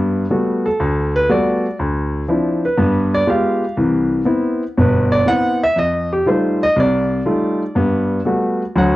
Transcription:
grand piano
Already playing: G2 B3
0.30 G3 A3 B3 F#4
0.66 A4
0.80 D2
1.16 B4
1.29 G3 A3 B3 F#4 D5
1.79 D2
2.28 F3 C4 D4 E4
2.65 B4
2.77 G2 B3
3.14 D5
3.27 G#3 B3 F4 G4 F5
3.77 C2 E3
4.25 B3 C4 E4
4.78 G1 B2 B4
5.12 D5
5.26 B3 C4 E4 F#5
5.64 E5
5.76 F2 D#5
6.13 G4
6.26 G3 A3 D#4 F4 C5
6.63 D#5
6.76 C2 D5
7.26 G3 A3 D#4 F4
7.75 G2 B3
8.25 G3 A3 B3 F#4
8.75 D2 F#3 F#5

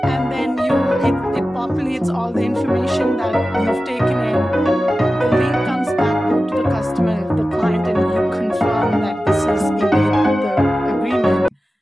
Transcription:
honky-tonk piano
0.03 C#2 C#3 F5
0.37 B3 D#4 A#4
0.58 D#5
0.69 F#1 F#2 A#3 C#4 A#4 C#5
0.91 B4
1.03 C#2 C#3 B3 C#4 F4 A#4
1.23 G#4
1.35 F#1 F#2 F#4
1.70 D#2 D#3
2.01 F2 F3
2.34 G#2 G#3 F#4 C#5
2.56 C#4 A#4
2.68 F#1 F#2 F#4 C#5
2.89 F#4 D#5
3.00 A#3 C#4 D#4 F#4 B4
3.21 F4 C#5
3.33 F#1 F#2 A#4 E5
3.54 A#4 F#5
3.67 A#3 C#4 F#4 A#4 E5
3.99 B1 B2 F#4 D#5
4.33 F#1 F#2 F4 C#5
4.53 D#4 B4
4.66 F#3 B3 D#4 F4 C#5
4.88 G#4 F5
4.99 B1 B2 F#4 D#5
5.20 D#4 B4
5.32 B1 B2 F#4 D5
5.54 B4 F#5
5.66 F#3 B3 D4
5.87 F#4 D5
5.98 G#1 G#2 G#4 F5
6.30 F#3 C4 D#4 F#4 D#5
6.52 D#4 C5
6.64 C#2 C#3 F4 C#5
6.98 F2 F3
7.30 D#2 D#3
7.51 F#4 D#5
7.63 F2 F3 G#4 F5
7.84 F#4 D#5
7.95 F#1 F#2 F#4 C#5
8.16 F#4 D#5
8.29 F#3 A#3 C#4
8.50 F4 C#5
8.61 A#1 A#2 G#4 F5
8.81 A#4 F#5
8.93 G#3 A#3 D4 G#4 F5
9.27 D#2 D#3 G4 D#5
9.48 G#4 F5
9.60 G3 C#4 D#4
9.81 G4 D#5
9.92 G#1 G#2 C5 F#5
10.13 C5 G#5
10.25 G#3 C4 D#4 C5 F#5
10.57 C#2 C#3 G#4 F5
10.91 A#3 B3 D#4
11.11 F#4 D#5
11.24 F#1 F#2 A#3 C#4 F#4 C#5
11.45 B4

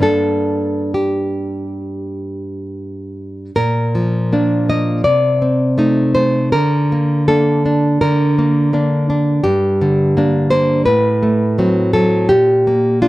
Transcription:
nylon-string guitar
0.00 G2 A#3 D4 A4
0.94 G4
3.56 A#2 A#4
3.95 F3
4.33 A#3 D4
4.69 A#3 D#5
5.04 C3 D5
5.42 C4
5.78 A3 D#4
6.15 A3 C5
6.52 D3 A#4
6.92 A#3
7.28 A#3 D4 A4
7.66 D4
8.01 D3 A#4
8.38 A#3
8.73 A#3 D4
9.10 D4
9.44 G2 G4
9.81 D3
10.17 A#3 D4
10.50 A#3 C5
10.86 A2 B4
11.23 A3
11.59 F#3 C4
11.93 F#3 A4
12.29 A#2 G4
12.67 A#3
13.02 G3 D4 F4

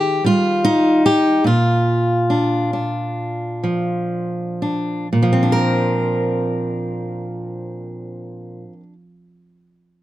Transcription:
steel-string acoustic guitar
Already playing: D#3 G4
0.24 G3 F4
0.65 D#4
1.06 G4
1.44 A#2 F4
2.30 D4
2.73 D4
3.64 F3
4.62 D4
5.13 A#2
5.23 F3
5.33 C4
5.43 D4
5.52 A#4

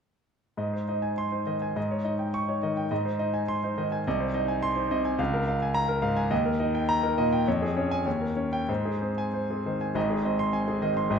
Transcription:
grand piano
0.57 G#2 D#5
0.73 C5
0.88 D#4 D#5
1.02 G#5
1.18 C6
1.32 D#4 C5
1.47 D#3 D#5
1.62 G#5
1.76 G#2 D#5
1.91 C#5
2.04 D#4 D#5
2.19 G5
2.34 C#6
2.48 D#4 C#5
2.63 D#3 D#5
2.77 G5
2.91 G#2 D#5
3.05 C5
3.19 D#4 D#5
3.34 G#5
3.48 C6
3.64 D#4 C5
3.78 D#3 D#5
3.92 G#5
4.07 C2 D#5
4.20 C5
4.34 D#4 D#5
4.48 G#5
4.63 C6
4.76 D#4 C5
4.91 C3 D#5
5.05 G#5
5.18 C#2 F5
5.34 A#4
5.48 F5
5.62 G#5
5.74 A#5
5.89 A#4
6.02 G#2 F5
6.16 G#5
6.31 D#2 D#5
6.46 A#4
6.60 D#4 D#5
6.75 G5
6.89 A#5
7.03 D#4 A#4
7.18 A#2 D#5
7.33 G5
7.47 F2 C#5
7.62 G#4
7.76 C#4 C#5
7.91 G#5
8.06 D#2 C#5
8.21 A#4
8.36 C#4 C#5
8.53 G5
8.69 G#2 C5
8.85 G#4
9.02 C4 C5
9.18 G#5
9.34 C5
9.51 C4 G#4
9.66 D#3 C5
9.81 G#5
9.95 G#1 G#2 D#5
10.10 G#4
10.25 C4 D#5
10.39 C6
10.53 G#5
10.68 C4 G#4
10.82 D#3 D#5
10.97 C6
11.10 G#1 G#2 D#5

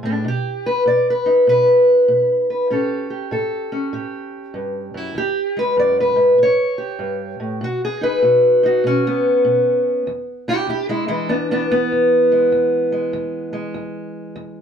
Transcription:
steel-string acoustic guitar
Already playing: G#3 G#4
0.03 A2 D4
0.25 B2 G4
0.66 B4
0.86 B2 D5
1.10 B4
1.26 D#4
1.47 B2 B4
2.08 B2
2.50 B4
2.70 A2 C#4 G4 A4
3.10 G4
3.31 A2 A4
3.72 C#4
3.93 A2 G4
4.54 G2
4.94 F#2 E4
5.15 E2 G4
5.57 G#3 B4
5.77 F#2 D5
6.00 B4
6.16 G#2
6.38 A2
6.43 C#5
6.78 G4
6.99 G2
7.40 A2
7.61 B2 F#4
7.85 G#4
8.01 D#4 B4
8.23 B2 F#4
8.63 D#4 F#4
8.84 B2 C#4
9.07 B3
9.45 B2
10.07 E2
10.48 D4 E4 G4
10.67 E2 E4 G4
10.89 G#3 E4
11.08 E3 G#3 E4
11.29 E2 B3 D4
11.51 B3 D4
11.71 B3
11.92 E2
12.32 G#3
12.52 E2
12.92 G#3
13.13 E2
13.53 G#3
13.74 E2
14.36 E2

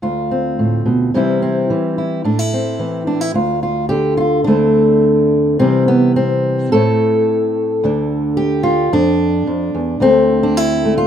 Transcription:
steel-string acoustic guitar
0.02 D2 F4
0.31 C4
0.59 A2
0.86 B2
1.14 C3 E3 G3 C4 E4
1.42 C4
1.70 E3
1.98 E4
2.24 A2 D4
2.39 E4
2.54 C4
2.79 E3
3.07 D4
3.21 E4
3.34 D2 F4
3.63 F4
3.89 D3 G4
4.17 F4
4.44 D2 D3 A3 C4 D4
5.59 C3 E3 G3 C4
5.88 B3
6.16 C4
6.72 A2 A3 C4 E4 A4
7.83 D2 D3 D4
8.37 G4
8.63 F4
8.93 F2 D4
9.47 F2
9.74 E2
10.00 D2 D3 A3 C4
10.43 D4
10.57 E4
10.85 A3
10.98 F4

